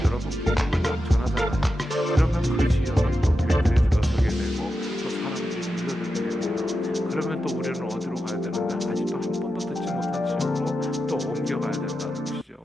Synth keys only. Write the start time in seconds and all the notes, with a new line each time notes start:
4.28 G3 A#3 F4 A4
6.14 G3 A#3 F4 A#4
6.40 G3 E4 F4 G#4
6.50 A4
8.53 G3 A#3 F4 A4
9.76 G5
9.87 F5
10.14 D5
10.30 A#4
10.39 D3 A#3 C4 A4